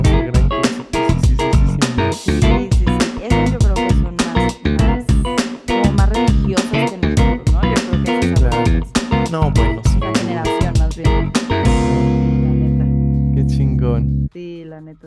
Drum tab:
CC |----------------|----------------|----------------|----------------|
HH |x-x-x-xxxxx-x-o-|x-x-x-xxxxx-x-x-|x-x-x-xxxxx-x-x-|x-x-x-xxxxx-x-x-|
CP |----x-------x---|----x-------x---|----x-------x---|----x-------x---|
SD |----o-------o---|----o-------o---|----o-------o---|----o-------o---|
BD |o-o-----o-o-----|o-o-----o-o-----|o-o-----o-o-----|o-o-----o-o-----|

CC |--------------x-|----------------|
HH |x-x-x-xxxxx-x---|----------------|
CP |----x-------x---|----------------|
SD |----o-------o---|----------------|
BD |o-o-----o-o---o-|----------------|